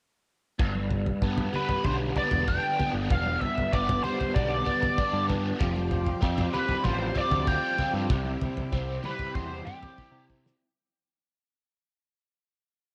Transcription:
0.59 1.11 G1 medium
0.59 2.16 G2 medium
0.59 kick loud
0.59 floor tom medium
0.75 high conga medium
0.91 floor tom medium
1.06 floor tom medium
1.22 1.47 G2 medium
1.22 2.16 B3 medium
1.22 kick medium
1.38 floor tom medium
1.38 mid tom medium
1.53 4.04 G3 medium
1.53 1.85 B4 medium
1.53 low conga medium
1.69 floor tom medium
1.84 2.10 B1 medium
1.84 3.42 D3 medium
1.84 1.94 C5 medium
1.84 kick medium
1.84 floor tom medium
2.16 2.78 B3 medium
2.16 2.49 D5 medium
2.16 floor tom medium
2.31 2.57 E1 medium
2.31 floor tom medium
2.31 high conga medium
2.47 4.04 D4 medium
2.47 2.91 G5 medium
2.47 kick loud
2.79 3.72 B3 medium
2.79 floor tom medium
2.79 low conga medium
2.93 3.07 G1 medium
3.10 3.36 E1 medium
3.10 4.66 G2 medium
3.10 3.40 F5 medium
3.10 kick loud
3.10 floor tom medium
3.26 high conga medium
3.41 3.73 E5 medium
3.41 floor tom medium
3.58 floor tom medium
3.72 3.98 G1 medium
3.72 4.64 B3 medium
3.72 4.03 D5 medium
3.72 kick medium
3.89 floor tom medium
3.89 mid tom medium
4.04 5.62 G3 medium
4.04 4.34 C5 medium
4.04 low conga medium
4.21 floor tom medium
4.35 4.61 B1 medium
4.35 5.59 D3 medium
4.35 5.25 D5 medium
4.35 kick loud
4.35 floor tom medium
4.65 5.28 B3 medium
4.65 floor tom medium
4.83 floor tom medium
4.83 high conga medium
4.98 5.60 D4 medium
4.98 kick loud
5.13 5.51 G2 medium
5.29 5.60 B3 medium
5.29 floor tom medium
5.59 6.11 F1 medium
5.59 6.83 F3 medium
5.59 8.08 G3 medium
5.59 10.58 C4 medium
5.59 8.09 F4 medium
5.59 10.58 G4 medium
5.59 kick loud
5.59 floor tom medium
5.76 high conga medium
5.91 floor tom medium
6.07 floor tom medium
6.21 6.48 F2 loud
6.21 7.14 C4 medium
6.21 kick loud
6.38 floor tom medium
6.38 mid tom medium
6.53 9.03 G3 medium
6.53 6.84 B4 medium
6.53 low conga medium
6.69 floor tom medium
6.84 7.10 A1 medium
6.84 8.09 F3 medium
6.84 7.17 C5 medium
6.84 kick loud
6.84 floor tom medium
7.14 7.78 C4 medium
7.14 7.49 D5 medium
7.14 floor tom medium
7.31 7.57 D2 loud
7.31 floor tom medium
7.31 high conga medium
7.47 8.09 F4 medium
7.47 7.91 G5 medium
7.47 kick medium
7.78 8.72 C4 medium
7.78 floor tom medium
7.78 low conga medium
7.94 8.06 G2 medium
8.09 8.35 C2 medium
8.09 9.67 C3 medium
8.09 10.58 G3 medium
8.09 10.58 E4 medium
8.09 kick loud
8.09 floor tom medium
8.25 high conga medium
8.41 floor tom medium
8.41 low conga medium
8.57 floor tom medium
8.57 high conga soft
8.72 8.98 C2 medium
8.72 9.65 C4 medium
8.72 kick medium
9.03 10.60 G3 medium
9.03 9.35 B4 medium
9.03 high conga medium
9.03 low conga medium
9.19 floor tom medium
9.35 9.60 E2 medium
9.35 10.60 E3 medium
9.35 9.67 C5 loud
9.35 kick medium
9.35 floor tom medium
9.65 10.29 C4 medium
9.65 10.24 G4 medium
9.65 mid tom medium
9.82 floor tom medium
9.82 high conga medium
9.98 10.61 E4 medium
9.98 kick medium
9.98 high tom soft
9.98 low conga medium
10.12 10.51 C3 medium
10.29 10.61 C4 medium
10.29 kick medium
10.29 low conga medium
10.46 snare medium

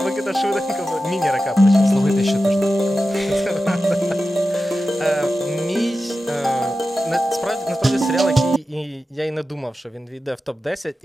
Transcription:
0.00 0.35 C5 medium
0.00 0.18 A5 medium
0.35 0.87 G5 medium
0.52 0.87 C5 medium
0.70 1.22 F5 medium
0.87 1.40 A5 medium
1.05 1.40 C5 medium
1.22 1.74 G5 medium
1.39 1.74 F5 medium
1.57 1.92 G3 medium
1.75 2.26 E5 medium
1.92 2.08 G4 medium
2.10 2.44 G4 medium
2.28 2.79 E5 medium
2.45 2.97 D5 medium
2.62 2.97 G4 medium
2.80 3.32 C5 medium
2.97 3.49 E5 medium
3.15 3.49 G4 medium
3.32 3.83 D5 medium
3.49 3.84 C5 medium
3.67 4.01 F3 medium
3.84 4.35 D5 medium
4.02 4.18 F4 medium
4.19 4.53 F4 medium
4.36 4.88 D5 medium
4.54 5.06 C5 medium
4.71 5.06 F4 medium
4.88 5.40 A#4 medium
5.06 5.58 D5 medium
5.23 5.58 F4 medium
5.41 5.93 C5 medium
5.58 5.93 A#4 medium
5.75 6.10 A#3 medium
6.10 6.26 A#4 medium
6.27 6.62 A#4 medium
6.44 6.97 G5 medium
6.62 7.14 F5 medium
6.80 7.14 A#4 medium
6.97 7.49 E5 medium
7.14 7.66 G5 medium
7.31 7.66 A#4 medium
7.49 8.01 F5 medium
7.67 8.01 E5 medium
7.84 8.19 C4 medium
7.84 shekere medium
8.01 8.36 C4 medium
8.01 8.53 A5 medium
8.18 8.56 D5 medium
8.18 shekere medium
8.36 8.56 C5 medium
8.36 8.56 A5 medium
8.36 shekere medium

